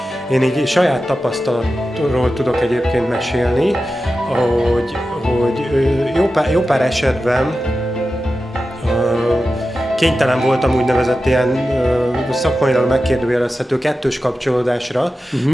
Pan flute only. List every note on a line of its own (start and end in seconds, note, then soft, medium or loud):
0.00 0.11 E5 loud
0.13 1.29 D5 medium
1.63 1.95 G4 medium
1.93 2.55 A4 loud
2.53 3.13 B4 medium
3.14 3.28 D5 medium
3.30 3.43 E5 medium
3.44 3.72 B4 medium
3.75 4.07 D5 medium
4.05 4.35 E5 medium
4.35 4.57 D5 medium
4.57 4.66 E5 medium
4.64 4.97 D5 medium
4.95 5.28 G4 medium
5.27 6.16 A4 medium
6.45 6.69 C5 medium
6.67 6.76 F5 medium
6.74 7.35 E5 medium
7.36 7.50 D5 medium
7.51 8.37 C5 medium
8.87 9.14 C5 medium
9.16 9.72 D5 loud
9.77 10.04 E5 medium
10.07 10.40 E5 medium
10.38 10.66 G5 loud
10.68 11.08 G5 loud
11.28 11.54 C5 medium
11.55 12.18 E5 medium
12.16 12.33 D5 medium
12.32 13.20 C5 medium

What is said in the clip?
Én így saját tapasztalatról tudok egyébként mesélni, hogy, hogy jó pár, jó pár esetben kénytelen voltam úgynevezett ilyen ö, szakmailag megkérdőjelezhető kettős kapcsolódásra, uh-huh.